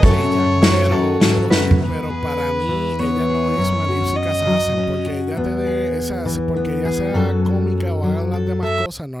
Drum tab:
HH |x-----x-----x-----|------------------|------------------|------------------|
SD |------o-----o--o--|------------------|------------------|------------------|
FT |-----------------o|------------------|------------------|------------------|
BD |o-----------------|------------------|------------------|------------------|

HH |------------------|
SD |------------------|
FT |------------------|
BD |------------------|